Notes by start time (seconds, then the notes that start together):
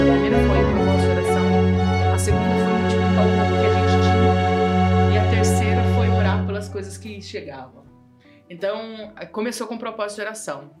Already playing: C#2 C#3 B3 C#4 F4 G#4 C#5
0.07 F4 B4 C#5 F5
0.30 C#2 B3 C#4 G#4 B4 C#5 F5
0.53 F4 B4 C#5 F5
0.60 F#2
0.64 G#3 A3 G#4
0.69 F#4
0.74 C#4 A4
0.78 F#2 F#3 F#4 A4 F#5
1.02 F#4 A4 C#5 F#5
1.26 F#2 C#4 A4 F#5
1.50 F#4 A4 C#5 F#5
1.77 F#2 C#4 A4 F#5
2.03 F#4 A4 C#5 F#5
2.29 F#2 F#3 C#4 F#4 A4 C#5 F#5
2.37 F#3
2.44 A3
2.51 F#4
2.57 A4
2.65 F#5